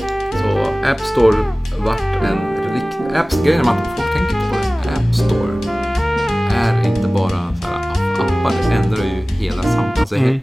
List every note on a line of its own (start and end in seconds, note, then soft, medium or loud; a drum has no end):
0.00 0.28 G1 medium
0.00 0.33 G4 medium
0.20 ride soft
0.32 1.16 G1 medium
0.32 1.24 G3 soft
0.32 1.24 C4 soft
0.32 1.25 F4 soft
0.32 0.53 A4 medium
0.32 1.25 A#4 medium
0.32 ride medium
0.55 0.85 G4 medium
0.65 ride soft
0.98 1.30 A4 medium
0.98 hi-hat pedal soft
0.98 ride medium
1.19 1.31 G#1 medium
1.19 ride soft
1.31 1.94 E1 medium
1.31 1.52 A4 medium
1.31 ride soft
1.65 hi-hat pedal soft
1.65 ride medium
1.80 1.88 G#4 medium
1.86 2.01 A4 medium
1.86 ride soft
1.98 2.30 F#1 medium
1.98 2.21 G4 medium
1.98 hi-hat pedal soft
1.98 ride medium
2.20 2.63 E3 medium
2.20 2.63 A3 medium
2.20 2.63 D4 medium
2.20 2.35 F4 medium
2.20 2.63 G4 medium
2.34 3.20 G4 medium
2.66 2.85 E3 soft
2.66 2.85 A3 soft
2.66 2.85 D4 soft
2.66 2.85 G4 medium
2.99 3.17 D3 medium
2.99 3.17 G3 medium
2.99 3.18 C4 soft
2.99 3.18 F4 medium
3.31 3.62 F2 medium
3.31 3.81 F3 medium
3.31 3.82 A#3 medium
3.31 3.82 D#4 medium
3.31 3.82 G4 medium
3.31 ride medium
3.63 3.83 G2 medium
3.63 3.96 F4 medium
3.63 hi-hat pedal medium
3.63 ride medium
3.84 muted upright bass stroke soft
3.84 ride soft
3.96 4.29 D#2 medium
3.96 4.29 A#4 medium
3.96 snare soft
3.96 hi-hat pedal soft
3.96 ride medium
4.18 kick medium
4.18 ride soft
4.29 4.62 G#1 medium
4.29 4.52 G#4 medium
4.29 ride medium
4.41 snare soft
4.52 4.83 G4 medium
4.52 snare soft
4.62 4.95 C2 medium
4.62 hi-hat pedal medium
4.62 ride medium
4.84 4.96 G3 medium
4.84 4.96 C4 medium
4.84 4.96 F4 medium
4.84 4.96 G#4 medium
4.84 ride soft
4.95 5.29 A#1 loud
4.95 ride medium
5.17 5.29 G#3 medium
5.17 5.30 D4 medium
5.17 5.29 G4 medium
5.17 5.30 C5 medium
5.17 snare soft
5.29 5.62 F1 medium
5.29 5.81 G#3 medium
5.29 5.81 D4 medium
5.29 5.81 G4 medium
5.29 5.81 C5 medium
5.29 ride medium
5.62 5.95 C2 medium
5.62 hi-hat pedal soft
5.62 ride medium
5.67 6.00 F4 medium
5.83 ride soft
5.95 6.28 D2 medium
5.95 6.29 A#4 loud
5.95 hi-hat pedal medium
5.95 ride medium
6.16 snare soft
6.28 6.61 G2 medium
6.28 6.51 G#4 medium
6.28 ride medium
6.50 6.84 G4 medium
6.50 kick medium
6.50 ride medium
6.62 6.95 A#2 medium
6.62 hi-hat pedal soft
6.84 7.27 A#3 medium
6.84 7.27 D#4 medium
6.84 7.27 G#4 medium
6.84 7.27 D5 medium
6.84 ride soft
6.95 7.28 G2 medium
6.95 ride medium
7.17 ride soft
7.29 7.62 F2 medium
7.29 ride medium
7.50 kick medium
7.62 7.94 D#2 medium
7.62 7.98 F4 medium
7.62 hi-hat pedal medium
7.62 ride medium
7.83 ride soft
7.94 8.28 G2 medium
7.94 8.31 A#4 loud
7.94 hi-hat pedal soft
7.94 ride medium
8.15 8.61 C4 medium
8.15 8.61 F4 medium
8.15 8.61 G4 medium
8.15 ride soft
8.20 8.61 G#4 medium
8.28 8.61 F2 medium
8.28 8.52 G#4 medium
8.28 ride medium
8.49 8.84 G4 medium
8.49 snare medium
8.49 ride medium
8.61 8.94 A#1 medium
8.61 8.82 F3 medium
8.61 8.82 A#3 medium
8.61 8.82 D#4 medium
8.61 8.83 G4 medium
8.61 hi-hat pedal medium
8.83 ride soft
8.95 9.28 C2 medium
8.95 9.16 G3 medium
8.95 9.16 C4 soft
8.95 9.16 F4 soft
8.95 9.16 G#4 medium
8.95 hi-hat pedal soft
8.95 ride medium
9.28 9.61 F1 medium
9.28 ride medium
9.49 snare medium
9.62 9.81 A#1 medium
9.62 9.81 C3 medium
9.62 9.81 F3 medium
9.62 9.82 A#3 medium
9.62 9.82 D#4 medium
9.62 9.94 F4 medium
9.62 hi-hat pedal soft
9.62 ride medium
9.83 muted upright bass stroke soft
9.95 10.04 C2 medium
9.95 10.04 C3 medium
9.95 10.04 F3 medium
9.95 10.04 A#3 medium
9.95 10.04 D#4 medium
9.95 10.04 A#4 loud
9.95 hi-hat pedal medium
9.95 ride medium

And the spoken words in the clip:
Så App Store vart en rikt... Apps, grejen är att folk tänker inte på det. App Store är inte bara så här appar, det ändrar ju hela sam... Alltså Mm.